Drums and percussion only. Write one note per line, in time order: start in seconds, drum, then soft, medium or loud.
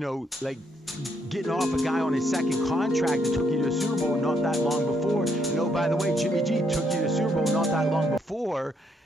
0.32 shaker soft
0.88 shaker soft
1.05 shaker soft
1.61 shaker soft
1.78 shaker soft
2.34 shaker soft
2.52 shaker soft
3.07 shaker soft
3.25 shaker soft
3.80 shaker soft
3.98 shaker soft
4.53 shaker soft
4.71 shaker soft
5.27 shaker soft
5.44 shaker soft
6.00 shaker soft
6.17 shaker soft
6.73 shaker soft
6.91 shaker soft
7.46 shaker soft
7.64 shaker soft